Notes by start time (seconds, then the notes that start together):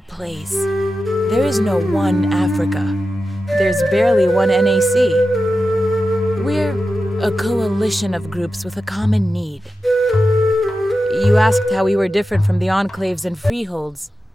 0.14 G2
0.51 G4
1.05 A4
1.42 G4
1.81 D4
3.48 D5
3.79 C5
3.87 D5
3.92 C5
4.27 B4
4.55 G2
5.35 A4
6.37 G4
6.47 A4
6.53 G4
6.62 A4
6.71 G4
6.78 A4
6.88 G4
6.96 A4
7.02 G4
7.12 A4
7.21 G4
7.28 A4
7.37 G4
7.44 A4
7.51 G4
9.02 darbuka dum
9.57 darbuka ka
9.84 B4
9.99 darbuka ka
10.10 A4, darbuka dum
10.63 G4
10.68 darbuka tek
10.83 darbuka ka
10.91 B4
10.97 darbuka ka
11.24 darbuka dum
11.52 darbuka tek
11.79 darbuka ka
12.20 darbuka ka
12.34 darbuka dum
12.89 darbuka tek
13.03 darbuka ka
13.17 darbuka ka
13.44 D5, darbuka dum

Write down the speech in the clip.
place. There is no one Africa. There's barely one NAC. We're a coalition of groups with a common need. You asked how we were different from the enclaves and freeholds.